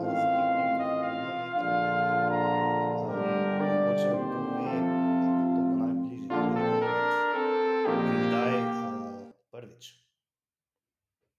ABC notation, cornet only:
X:1
M:3/4
L:1/8
Q:1/4=116
K:Bb
V:1 name="Cornet"
f3 e f2 | f3 b2 z | B2 d2 c2 | A4 z2 |
F A B2 A2 | G4- G z |]